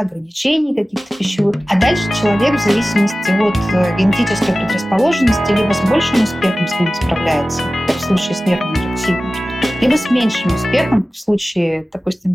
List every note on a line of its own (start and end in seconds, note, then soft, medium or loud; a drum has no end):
0.96 snare medium
1.11 snare medium
1.25 high tom medium
1.38 mid tom medium
1.54 mid tom medium
1.82 2.93 A1 medium
1.82 2.68 A2 medium
1.82 2.11 G#4 medium
1.82 kick medium
1.82 closed hi-hat medium
2.11 3.26 C#4 medium
2.11 2.25 D#5 medium
2.11 closed hi-hat soft
2.26 2.54 C#5 medium
2.40 3.57 G#4 medium
2.40 closed hi-hat medium
2.53 2.68 G#4 medium
2.68 3.55 E2 medium
2.68 2.96 B4 medium
2.68 snare loud
2.68 closed hi-hat medium
2.96 3.51 A3 medium
2.96 3.10 G#4 medium
2.96 closed hi-hat medium
3.10 3.25 B4 medium
3.25 3.52 C#4 soft
3.25 3.40 G#4 medium
3.25 closed hi-hat medium
3.40 3.69 C#5 medium
3.54 4.66 A1 medium
3.54 4.40 A2 medium
3.54 kick medium
3.54 closed hi-hat medium
3.69 3.98 G#4 medium
3.83 5.24 C#4 medium
3.83 closed hi-hat medium
4.13 5.31 G#4 medium
4.13 4.27 C#5 medium
4.13 closed hi-hat medium
4.27 4.56 A4 medium
4.41 4.70 A2 medium
4.41 snare loud
4.41 closed hi-hat medium
4.56 4.70 E5 medium
4.69 4.98 G#2 medium
4.69 4.98 B4 medium
4.69 closed hi-hat medium
4.98 5.28 F#2 medium
4.98 5.13 A4 medium
4.98 closed hi-hat medium
5.13 5.28 E5 medium
5.27 6.39 E1 medium
5.27 6.14 E2 medium
5.27 6.43 G#3 medium
5.27 5.57 B3 medium
5.27 6.99 D#4 medium
5.27 5.56 G#4 medium
5.27 kick medium
5.27 closed hi-hat medium
5.32 5.87 G#4 medium
5.56 6.73 B3 medium
5.56 5.70 D#5 medium
5.56 closed hi-hat soft
5.70 5.99 C#5 medium
5.86 7.60 B4 medium
5.86 closed hi-hat medium
6.00 6.14 G#4 medium
6.14 7.00 E2 medium
6.14 6.42 B4 medium
6.14 snare loud
6.14 closed hi-hat medium
6.42 6.98 G#3 medium
6.42 6.57 G#4 medium
6.42 closed hi-hat medium
6.57 6.71 B4 medium
6.71 7.31 B3 soft
6.71 6.86 G#4 medium
6.71 closed hi-hat medium
6.86 7.16 B4 medium
7.01 8.14 E1 medium
7.01 7.87 E2 medium
7.01 kick loud
7.01 closed hi-hat medium
7.16 7.45 G#4 medium
7.31 8.47 B3 medium
7.31 closed hi-hat medium
7.59 7.73 B4 medium
7.59 9.09 B4 medium
7.59 closed hi-hat medium
7.74 8.02 G#4 medium
7.88 8.75 E2 medium
7.88 snare loud
7.88 closed hi-hat medium
8.03 8.17 D#5 medium
8.17 8.72 G#3 medium
8.17 8.46 B4 medium
8.17 closed hi-hat medium
8.46 9.05 B3 soft
8.46 8.61 G#4 medium
8.46 closed hi-hat medium
8.61 8.76 D#5 medium
8.74 9.87 B1 medium
8.74 9.63 B2 medium
8.74 9.04 A4 medium
8.74 kick medium
8.74 closed hi-hat medium
9.04 10.19 A3 medium
9.04 9.20 E5 medium
9.04 closed hi-hat medium
9.20 9.47 C#5 medium
9.33 10.98 E4 medium
9.33 closed hi-hat medium
9.47 9.62 A4 medium
9.62 10.46 F#2 medium
9.62 9.90 C#5 medium
9.62 snare loud
9.62 closed hi-hat medium
9.90 10.98 E3 medium
9.90 10.05 A4 medium
9.90 closed hi-hat medium
10.05 10.21 C#5 medium
10.20 10.46 A3 soft
10.20 10.34 A4 medium
10.20 closed hi-hat soft
10.35 10.64 C#5 medium
10.47 10.98 B1 medium
10.47 10.98 B2 medium
10.47 kick medium
10.47 closed hi-hat medium
10.64 10.93 A4 medium
10.78 10.98 A3 medium
10.78 closed hi-hat soft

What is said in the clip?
ограничений каких-то пищевых. А дальше человек в зависимости от э, генетической предрасположенности либо с большим успехом с ними справляется, как в случае с нервной анорексией, например либо с меньшим успехом в случае, допустим,